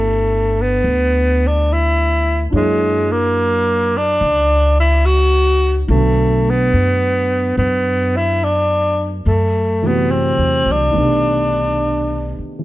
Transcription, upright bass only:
0.00 0.80 G1 medium
0.84 2.49 D2 medium
2.53 4.17 F#2 medium
4.21 5.85 C#2 medium
5.88 6.69 B1 medium
6.73 7.53 F#2 medium
7.57 9.22 F#2 medium
9.26 10.35 F#2 medium
10.38 10.65 E2 soft
10.66 10.93 C2 medium
10.94 12.35 B1 medium
12.38 muted upright bass stroke soft

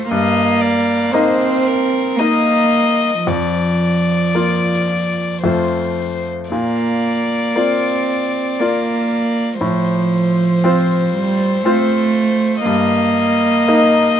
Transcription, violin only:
0.00 0.11 C5 soft
0.11 0.63 D#5 soft
0.62 1.14 D5 soft
1.13 1.68 C5 soft
1.66 2.20 A#4 soft
2.19 3.30 D#5 soft
3.28 5.43 D5 soft
5.43 6.29 C5 soft
6.51 9.57 D5 soft
9.62 12.62 C5 soft
12.65 14.19 D#5 soft

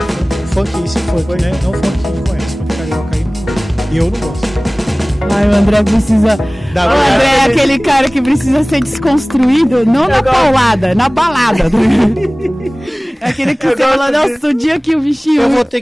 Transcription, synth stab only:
0.31 0.41 E4 medium
0.31 0.41 G#4 medium
0.31 0.41 B4 medium
0.31 0.41 D#5 medium
0.74 0.85 E4 medium
0.74 0.85 G#4 medium
0.74 0.85 B4 medium
0.74 0.85 D#5 medium
1.08 1.16 E4 medium
1.08 1.16 G#4 medium
1.08 1.16 B4 medium
1.08 1.16 D#5 loud
1.73 1.81 E4 medium
1.73 1.81 G#4 medium
1.73 1.82 B4 medium
1.73 1.81 D#5 loud
2.05 2.15 E4 medium
2.05 2.15 G#4 medium
2.05 2.15 B4 medium
2.05 2.15 D#5 medium
2.91 3.44 B3 loud
2.91 3.44 D#4 medium
2.91 3.44 F#4 medium
2.91 3.44 A#4 loud
3.47 3.55 B3 loud
3.47 3.55 D#4 medium
3.47 3.55 F#4 medium
3.47 3.55 A#4 loud
3.79 3.89 B3 medium
3.79 3.89 D#4 medium
3.79 3.89 F#4 medium
3.79 3.89 A#4 medium
4.22 4.33 B3 medium
4.22 4.33 D#4 medium
4.22 4.33 F#4 medium
4.22 4.33 A#4 medium
4.56 4.64 B3 medium
4.56 4.64 D#4 medium
4.56 4.64 F#4 medium
4.56 4.64 A#4 loud
5.21 5.29 F#4 loud
5.21 5.29 A#4 medium
5.21 5.29 C#5 medium
5.21 5.29 F5 loud
5.53 5.63 F#4 medium
5.53 5.63 A#4 medium
5.53 5.63 C#5 medium
5.53 5.63 F5 medium
6.39 6.83 E4 medium
6.39 6.83 G#4 medium
6.39 6.83 B4 medium
6.39 6.83 D#5 loud
6.95 7.03 E4 loud
6.95 7.03 G#4 medium
6.95 7.03 B4 medium
6.95 7.03 D#5 loud
7.26 7.37 E4 medium
7.26 7.37 G#4 medium
7.26 7.37 B4 medium
7.26 7.37 D#5 medium
7.70 7.80 E4 medium
7.70 7.80 G#4 medium
7.70 7.80 B4 medium
7.70 7.80 D#5 medium
8.04 8.12 E4 medium
8.04 8.12 G#4 medium
8.04 8.12 B4 medium
8.04 8.12 D#5 medium
8.69 8.77 E4 medium
8.69 8.77 G#4 medium
8.69 8.77 B4 medium
8.69 8.77 D#5 loud
9.00 9.11 E4 medium
9.00 9.11 G#4 medium
9.00 9.11 B4 medium
9.00 9.11 D#5 medium
9.87 10.40 B3 medium
9.87 10.40 D#4 medium
9.87 10.40 F#4 medium
9.87 10.40 A#4 loud
10.43 10.51 B3 medium
10.43 10.51 D#4 medium
10.43 10.51 F#4 medium
10.43 10.51 A#4 loud
10.74 10.85 B3 medium
10.74 10.85 D#4 medium
10.74 10.85 F#4 medium
10.74 10.85 A#4 medium
11.18 11.28 B3 medium
11.18 11.28 D#4 medium
11.18 11.28 F#4 medium
11.18 11.28 A#4 medium
11.52 11.60 B3 medium
11.52 11.60 D#4 medium
11.52 11.60 F#4 medium
11.52 11.60 A#4 medium
12.17 12.25 F#4 medium
12.17 12.25 A#4 medium
12.17 12.25 C#5 medium
12.17 12.25 F5 loud
12.48 12.59 F#4 medium
12.48 12.59 A#4 medium
12.48 12.59 C#5 medium
12.48 12.59 F5 medium

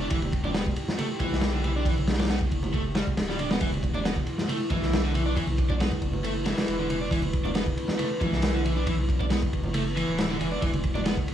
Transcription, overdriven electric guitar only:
0.01 0.07 D4 medium
0.11 0.18 E3 loud
0.45 0.48 D4 medium
0.55 0.62 B3 medium
0.99 1.06 A3 loud
1.21 1.53 E3 medium
1.54 1.60 D3 medium
1.64 1.72 E3 medium
1.76 1.83 D4 medium
1.86 1.94 E3 loud
2.20 2.24 D4 medium
2.30 2.37 B3 medium
2.74 2.81 A3 medium
2.96 3.03 G3 loud
3.29 3.36 G3 medium
3.40 3.50 D4 medium
3.51 3.58 B3 medium
3.61 3.69 E3 loud
3.95 3.99 D4 medium
4.05 4.13 B3 medium
4.49 4.56 A3 loud
4.71 5.03 E3 medium
5.05 5.11 D3 medium
5.15 5.22 E3 medium
5.26 5.33 D4 medium
5.37 5.44 E3 loud
5.70 5.74 D4 medium
5.80 5.88 B3 medium
6.24 6.32 A3 loud
6.46 6.78 E3 medium
6.79 6.86 D3 medium
6.90 6.97 E3 medium
7.01 7.08 D4 medium
7.12 7.19 E3 loud
7.45 7.49 D4 medium
7.56 7.63 B3 medium
7.99 8.07 A3 loud
8.21 8.54 E3 medium
8.55 8.61 D3 medium
8.65 8.72 E3 medium
8.77 8.83 D4 medium
8.87 8.94 E3 loud
9.20 9.24 D4 medium
9.31 9.38 B3 medium
9.75 9.82 A3 loud
9.96 10.29 E3 medium
10.30 10.36 D3 medium
10.40 10.47 E3 medium
10.52 10.58 D4 medium
10.62 10.69 E3 loud
10.95 10.99 D4 medium
11.06 11.13 B3 medium

